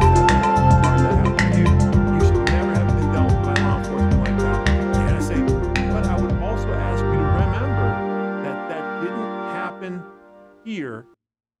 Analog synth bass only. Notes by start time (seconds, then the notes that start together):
Already playing: F1
0.29 C2
0.56 F1
1.11 C2
1.38 A1
1.66 F1
1.93 G1
2.48 D2
2.75 G1
4.11 G1
4.66 D2
4.93 G1
5.48 D1
6.30 G1